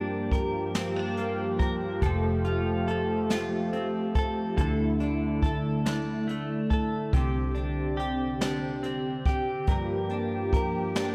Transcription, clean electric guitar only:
Already playing: G2 D4 A#4
0.33 A#4
0.75 C4
0.96 D4
1.18 A#3
1.59 A#4
2.03 F3 A4
2.45 F4
2.88 A4
3.31 F4
3.73 C4
4.15 A4
4.57 D3 A4
5.00 D4
5.43 A4
5.86 D4
6.28 A3
6.70 A4
7.13 C3 G4
7.55 D4
7.97 G4
8.41 D4
8.83 C4
9.26 G4
9.68 G2 A#4
10.11 D4
10.54 A#4
10.96 D4

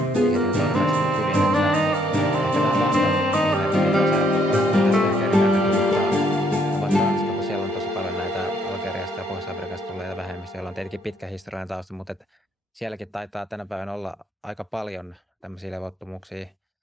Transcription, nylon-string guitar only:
Already playing: C3
0.15 B3 F4 G#4
0.54 C3 D#3 A#3 D4
0.74 D#3 A#3 D4
1.33 G2 D#3 A#3 D4
1.53 D#3 A#3 D4
2.13 C3 D#3 A#3 D4
2.54 D#3 A#3 D4
2.74 D#3 A#3 D4
2.94 G2 D#3 A#3 D4
3.34 D#3 A#3 D4
3.73 D#3 G3 C4 F4
3.93 G3 C4 F4
4.53 A#2
4.73 G3 C4 F4
5.32 G3 A#3 F4 A4
5.72 A#3 F4 A4
5.91 A#3 F4 A4
6.12 D3 A#3 F4 A4
6.51 A#3 F4 A4
6.89 G3 A#3
6.93 F4 A4

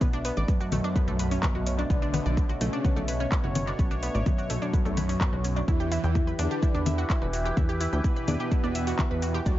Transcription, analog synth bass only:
0.01 B1
0.37 A1
0.72 B1
1.08 B1
1.55 B1
1.90 B1
2.26 B1
2.61 B1
2.97 B1
3.44 F#1
3.79 B1
4.15 A1
4.50 B1
4.86 B1
5.33 B1
5.68 E2
6.04 E2
6.39 E2
6.75 E2
7.22 E1
7.57 E2
7.93 D2
8.28 E2
8.64 E2
9.11 E2
9.46 D2

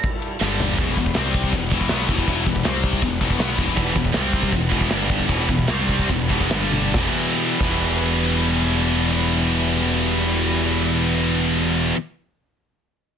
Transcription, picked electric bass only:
0.41 G1
0.78 E1
0.97 E1
1.16 C2
1.53 E1
1.71 E1
1.90 B1
2.09 E1
2.27 E1
2.46 E1
2.65 C2
3.02 E1
3.21 E1
3.39 B1
3.58 E1
3.78 E1
3.96 E1
4.16 C2
4.53 E1
4.72 E1
4.91 G1
5.29 E1
5.49 E1
5.70 C2
6.09 E1
6.30 E1
6.52 G1
6.94 E1
7.61 E1

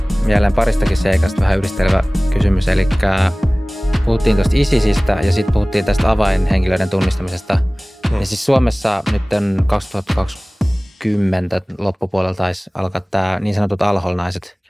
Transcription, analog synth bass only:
0.10 D#1
0.35 D#1
1.12 D#2
1.38 D#1
1.77 D#1
2.15 F1
2.40 F1
3.17 F2
3.43 F1
3.83 F1
4.20 F1
4.46 F1
5.23 F2
5.48 F1
5.88 F1
6.25 F1

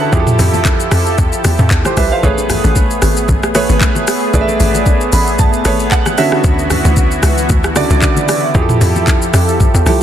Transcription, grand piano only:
Already playing: D3 C#4 F#4 G#4 A4 B4 C#5 E5 F#5
0.01 E5 A5
0.12 F3 E4 G4 G#4
0.20 A4
1.86 G4 C5
1.97 B4 E5
2.12 C5 F5
2.23 A3 G#4 B4 C#5
3.54 A3 G#4 B4 C#5
4.34 A3 G#4 B4 D5
4.41 E5
5.13 B5
5.39 A5
5.65 A3 G#4 B4 C#5 A5
5.92 F#5
6.17 D3 C#4 F#4 E5
7.76 C#3 D3 F#4 D5
8.54 F3 E4 G4 G#4
8.62 A4
9.86 F3 E4 G4 A4

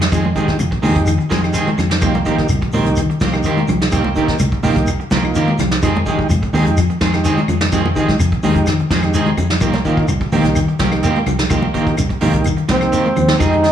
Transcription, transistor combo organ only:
0.12 G#3 D#4 G#4
0.35 G#3 D#4 G4
0.84 G#3 D#4 G4
1.42 G#3 D#4 G4
2.01 A#3 D#4 G4
2.26 A#3 D#4 G4
2.74 A#3 D#4 G4
3.33 A#3 D#4 G4
3.92 A#3 D#4 G4
4.15 A#3 D#4 G4
4.63 A#3 D#4 G4
5.23 A#3 D#4 F4
5.82 G#3 D#4 G4
6.06 G#3 D#4 G4
6.53 G#3 D#4 G4
7.14 G#3 D#4 G4
7.72 G#3 D#4 G4
7.95 G#3 D#4 G4
8.43 G#3 D#4 G4
9.03 G#3 D#4 G4
9.61 A#3 D#4 G4
9.85 A#3 D#4 F4
10.32 A#3 D#4 G4
10.92 A#3 D#4 G4
11.51 A#3 D#4 G4
11.74 A#3 D#4 G4
12.21 A#3 D#4 G4
12.81 A#3 D#4 G4
13.39 G#3 D#4 G4

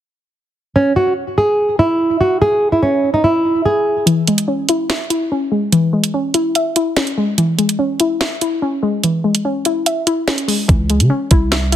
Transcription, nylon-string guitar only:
0.76 C#4
0.96 F#4
1.38 G#4
1.79 E4
2.21 F#4
2.42 G#4
2.72 E4
2.83 C#4
3.14 D#4
3.24 E4
3.65 G#4

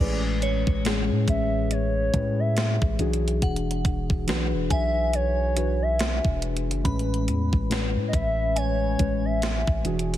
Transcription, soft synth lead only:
1.29 E5
1.72 C#5
2.40 E5
4.72 E5
5.15 C#5
5.82 E5
8.08 D#5
8.15 E5
8.58 C#5
9.25 E5

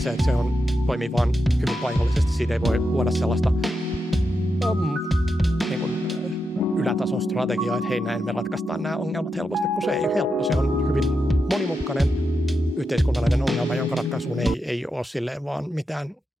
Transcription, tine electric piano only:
Already playing: D#3 A3 B3 C#4 F#4
2.63 E3 G#3 B3
2.68 D#4 F#4
5.59 E3 G#3 B3 D#4 F#4
6.56 F#3 G#3 C#4
6.61 D#4 F#4
9.55 G#5
9.83 F#4 B4
10.04 D#4 G#4 D#5
10.32 C#4 F#4
10.49 D#3 B3 C#4
10.54 D#4 E4 G#4
13.46 D#3 B3 C#4 D#4 G#4
13.52 E3
14.42 F#3 B3 C#4
14.48 D4 A4

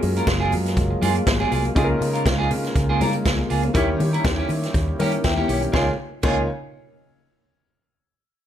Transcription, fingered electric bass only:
0.03 F#2
0.27 F#1
0.52 F#2
0.77 F#1
1.02 F#2
1.27 G#1
1.52 C2
1.76 C#2
2.01 C#3
2.26 C#2
2.51 C#3
2.76 C#2
3.00 C#3
3.26 C#2
3.51 C#2
3.75 D#2
4.00 D#3
4.25 D#2
4.49 D#3
4.75 D#2
5.00 D#3
5.25 D#2
5.49 B1
5.74 C#2
6.24 C#2

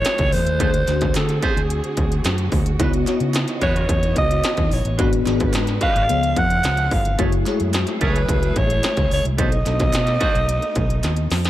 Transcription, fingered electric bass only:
0.19 C#2
0.33 E2
0.46 D#2
0.60 D2
0.87 D2
1.15 D3
1.56 D2
1.97 D2
2.25 F#2
2.52 D2
2.80 C#2
3.20 C#3
3.62 E2
3.89 E2
4.17 C#2
4.57 D#2
4.71 A#1
4.85 A1
4.99 G#1
5.26 G#1
5.54 G#2
5.95 G#1
6.10 C#2
6.37 F2
6.64 C#2
6.91 G1
7.19 F#1
7.60 F#2
8.01 C#2
8.29 C#2
8.56 A1
8.97 C#2
9.11 C#2
9.25 C2
9.38 B1
9.66 B1
9.93 B2
10.35 B1
10.76 B1
11.04 D#2
11.31 F2

